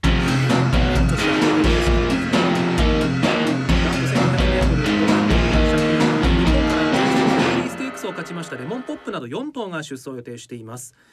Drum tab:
CC |--------------x-|----------------|x-------------x-|----------------|
RD |x-x-x-x-x-x-x---|--x-x-x-x-x-x-x-|--x-x-x-x-x-x---|--x-x-x-x-x-----|
SD |----o------oo---|----o-------o---|----o-------o---|----o-------oooo|
BD |o-----o-o-----o-|o-------o-------|o-----o-o-----o-|o-----o-o-------|

CC |x---------------|
RD |----------------|
SD |o---------------|
BD |----------------|